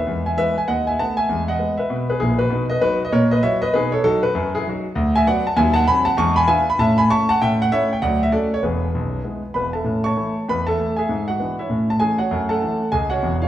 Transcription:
Already playing: B4 E5
0.07 E2 G#3
0.26 E5 G#5
0.37 E3 G#3 B3 B4 E5
0.58 G#5
0.68 D#2 D#5 F#5
0.87 E5 G#5
0.99 A3 B3 F#5 A5
1.17 E5 G#5
1.29 E2 G#3
1.48 D#5 F#5
1.59 G#3 B3
1.78 B4 E5
1.90 B2
2.10 G#4 B4
2.20 A#1 A#2 E4 G#4
2.39 F#4 B4
2.50 B2 D#4
2.70 B4 D#5
2.81 F#3 B3 D#4 F#4 B4
3.05 D#5
3.12 A#2 A#4 C#5
3.31 B4 D#5
3.42 F#3 E4 F#4 C#5 E5
3.62 B4 D#5
3.74 B2 D#4 G#4 B4
3.92 A4 C#5
4.04 F#3 D#4 F#4 A4
4.23 F#4 B4
4.35 F#2
4.55 E4 G#4
4.67 F#3 D#4 F#4
4.95 D2
5.16 E5 G#5
5.27 F#3 B3 F#4 D5 F#5
5.47 A5
5.56 D#2 F#3 E5 G#5
5.74 F#5 A5
5.88 F#3 C4 F#4 G#5 B5
6.05 F#5 A5
6.17 E2 G#3 A5 C#6
6.36 G#5 B5
6.47 B3 D4 F4 E5 G#5
6.70 B5
6.79 A2 C#4 E5 A5
6.98 G#5 B5
7.10 A3 C#4 E4 A5 C#6
7.29 F#5 A5
7.42 A2 C#4 E5 G5
7.62 F#5
7.72 A3 C#4 E4 C#5 E5
7.93 G5
8.02 D2 F#3 D5 F#5
8.23 E5
8.32 A3 C#4 F#4 A4 D5
8.54 C#5
8.63 E1 E2 G#4 B4
8.95 B0 B1
9.24 G#3 B3 E4
9.54 E1 E2 B4 B5
9.73 A4 E5 A5
9.84 A2 C#4
10.04 C#5 A5 C#6
10.17 E3 A3 E4
10.48 E2 B4 B5
10.67 A4 E5 A5
10.78 E3 A3 E4
10.96 G#4 E5 G#5
11.09 G#2
11.28 F#4 F#5
11.39 E3 B3 D4
11.59 E4 C#5 E5
11.70 A2 C#4
11.90 A5
12.00 E3 A3 C#4 G#4 G#5
12.18 F#4 C#5 F#5
12.31 F#2 A3
12.49 A4 F#5 A5
12.62 E3 A3 C#4
12.92 C#2 G#4 G#5
13.10 F#4 C#5 F#5
13.22 E1 E2
13.42 F4 C#5 F5

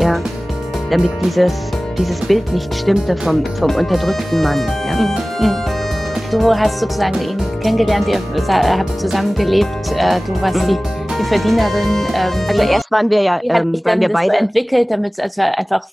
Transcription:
Already playing: D3 F3 G#3 A#3 D4 A#4
0.00 F2 G#3 D4 F4 A#4, kick, closed hi-hat, tambourine
0.13 snare
0.25 A#1 G#3 D4 F4 A#4, snare, clap, closed hi-hat, tambourine
0.49 C2 G#3 D4 F4 A#4, kick, closed hi-hat, tambourine
0.62 closed hi-hat
0.73 D2 G#3 D4 F4 A#4, kick, closed hi-hat, tambourine
0.98 G#3 D4 F4 A#4, kick, closed hi-hat, tambourine
1.11 F2
1.23 G#3 D4 F4 A#4, snare, clap, closed hi-hat, tambourine
1.48 D2 G#3 D4 F4 G4, kick, closed hi-hat, tambourine
1.60 A1
1.72 A#1 G#3 D4 F4 A#4, kick, closed hi-hat, tambourine
1.97 F2 G#3 D4 F4 A#4, kick, closed hi-hat, tambourine
2.10 snare
2.21 A#1 G#3 D4 F4 A#4, snare, clap, closed hi-hat, tambourine
2.47 D2 G#3 D4 F4 A#4, kick, closed hi-hat, tambourine
2.60 closed hi-hat
2.71 A#2 G#3 D4 F4 A#4, kick, closed hi-hat, tambourine
2.96 D2 G#3 D4 F4 G#4, kick, closed hi-hat, tambourine
3.19 G#3 D4 F4 G#4, snare, clap, tambourine
3.33 A#1
3.44 G1 G#3 D4 F4 A#4, mid tom, tambourine
3.58 floor tom
3.68 G#1 G#3 C4 D#4 G4 C5, kick, closed hi-hat, tambourine
3.88 D5
3.93 D#2 G#3 D#4 G4 C5 D#5, kick, closed hi-hat, tambourine
4.07 snare
4.18 G#1 G#3 D#4 G4 C5, snare, clap, closed hi-hat, tambourine
4.42 A#1 G#3 D#4 G4 A#4, kick, closed hi-hat
4.56 closed hi-hat
4.68 C2 G#3 D#4 G4 D#5 G5, kick, closed hi-hat, tambourine
4.91 G#3 D#4 G4 C5, kick, closed hi-hat, tambourine
5.05 D#2
5.16 G#3 D#4 G4 C5 F5, snare, clap, closed hi-hat, tambourine
5.30 closed hi-hat
5.41 C2 G#3 D#4 G4 C5, kick, closed hi-hat, tambourine
5.54 G1
5.66 G#1 G#3 D#4 G4 A#4 C5 D#5, kick, closed hi-hat
5.90 D#2 G#3 D#4 G4 D5, kick, closed hi-hat, tambourine
6.04 snare
6.15 G#1 G#3 D#4 G4 C5, snare, clap, closed hi-hat, tambourine
6.39 A#1 G#3 D#4 G4 C5, kick, closed hi-hat
6.53 closed hi-hat
6.64 C2 G#3 D#4 G4 C5, kick, closed hi-hat, tambourine
6.89 G#3 D#4 G4 A#4, kick, closed hi-hat, tambourine
7.02 D#2
7.14 G#3 D#4 G4 C5, snare, clap, closed hi-hat, tambourine
7.39 A#1 D3 G#3 A#3 D4 F4 G#4 A#4 D5, kick, snare, closed hi-hat, tambourine
7.51 A1
7.63 A#1, closed hi-hat
7.88 F2 G#3 D4 F4 A#4, kick, closed hi-hat, tambourine
8.01 snare
8.13 A#1 G#3 D4 F4 A#4, snare, clap, closed hi-hat, tambourine
8.37 C2 G#3 D4 F4 C5, kick, closed hi-hat
8.51 closed hi-hat
8.62 D2 G#3 D4 F4 A#4, kick, closed hi-hat, tambourine
8.87 G#3 D4 F4 A#4, kick, closed hi-hat, tambourine
9.00 F2
9.11 G#3 D4 F4 A#4, snare, clap, closed hi-hat, tambourine
9.25 closed hi-hat
9.36 D2 G#3 D4 F4 C5, kick, closed hi-hat, tambourine
9.49 G1
9.61 G#1 G#3 C4 D#4 G4 C5, kick, closed hi-hat
9.86 D#2 G#3 D#4 G4 C5, kick, closed hi-hat, tambourine
9.99 snare
10.11 G#1 G#3 D#4 G4 C5, snare, clap, closed hi-hat, tambourine
10.35 A#1 G#3 D#4 G4 C5, kick, closed hi-hat
10.48 closed hi-hat
10.59 C2 G#3 D#4 G4 C5, kick, closed hi-hat, tambourine
10.84 G#3 D#4 G4 C5, kick, closed hi-hat, tambourine
10.97 D#2
11.09 G#3 D#4 G4 A#4 C5, snare, clap, tambourine
11.22 C2, snare
11.34 G1 G#3 D#4 G4 C5, snare, tambourine
11.47 snare
11.58 G#1 C3 F3 G#3 A#3 D#4 F4 G#4 A#4 C5 C6, kick, crash, tambourine
11.83 D#2 G#3 D#4 F4 A#4, kick, closed hi-hat, tambourine
12.09 D#2 G#3 C4 D#4 F4 G4 C5, snare, clap, closed hi-hat, tambourine
12.33 G#2 G#3 A#3 D#4 F4 A#4 C5 D#5, kick, closed hi-hat, tambourine
12.46 closed hi-hat
12.57 C#2 C#3 G#3 C#4 F4 G#4 C5 C#5 F5 C#6, kick, closed hi-hat, tambourine
12.61 G#3

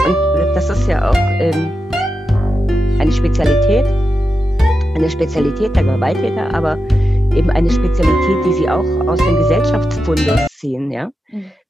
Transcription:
Already playing: D2 G2 G3 B3 F4 G4
0.00 D5
0.37 F4
0.74 G1 B3
1.12 G2 F4 F5, kick
1.51 G4 G5
1.90 G1 G5
2.28 G1 G2, kick
2.69 F4
2.98 F5
3.07 B3
3.44 G1 G2 F4 D5, kick
3.85 G4
4.59 D2 G2 B4, kick
4.99 F4
5.36 G1 B3
5.75 G2 F4, kick
6.15 G4
6.51 G1
6.90 G1 G2, kick
7.31 F4
7.69 B3
8.03 D2 D3 F#3 C5, kick
8.07 C4 D4 F#4
8.45 F#4
9.19 A1 D3 D5, kick
9.60 D4
9.96 D2 A3
10.17 C4
10.28 E5
10.35 D3 D4 F5, kick

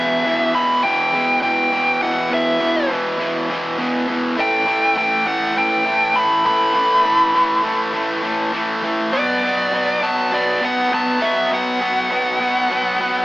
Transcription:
Already playing: E2 B2 E3 E5
0.25 E2 B2 E3
0.54 E2 B2 E3 B5
0.83 E2 B2 E3 G5
1.13 E2 B2 E3
1.42 E2 B2 E3 G5
1.71 E2 B2 E3
2.01 E2 B2 E3 F#5
2.30 E2 B2 E3 E5
2.60 E2 B2 E3
2.89 E2 B2 E3
3.18 E2 B2 E3
3.49 E2 B2 E3
3.77 E2 B2 E3
4.07 E2 B2 E3
4.37 A2 E3 A3 G5
4.66 A2 E3 A3
4.96 A2 E3 A3 G5
5.25 A2 E3 A3 F#5
5.55 A2 E3 A3 G5
5.85 A2 E3 A3
6.15 A2 E3 A3 B5
6.45 A2 E3 A3 B5
6.74 A2 E3 A3
7.04 A2 E3 A3
7.34 A2 E3 A3
7.63 A2 E3 A3
7.93 A2 E3 A3
8.23 A2 E3 A3
8.53 A2 E3 A3
8.83 A2 E3 A3
9.13 B2 F#3 B3 D5
9.42 B2 F#3 B3
9.72 B2 F#3 B3
10.02 B2 F#3 B3 A5
10.32 B2 F#3 B3 D5
10.61 B2 F#3 B3 F#5
10.91 B2 F#3 B3 A5
11.21 B2 F#3 B3 E5
11.51 B2 F#3 B3 F#5
11.81 B2 F#3 B3
12.10 B2 F#3 B3
12.40 B2 F#3 B3
12.70 B2 F#3 B3
12.99 B2 F#3 B3

